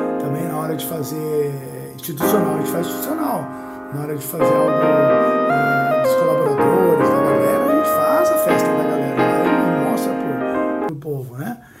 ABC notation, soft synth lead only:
X:1
M:4/4
L:1/16
Q:1/4=110
K:Ab
V:1 name="Soft synth lead"
z16 | z16 | c2 e6 f3 e c3 A | B3 c d4 e6 z2 |
z16 |]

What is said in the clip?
Também na hora de fazer institucional, a gente faz institucional. na hora de fazer algo uh, dos colaboradores, da galera, a gente faz a festa da galera lá e, e mostra pro, pro povo, né?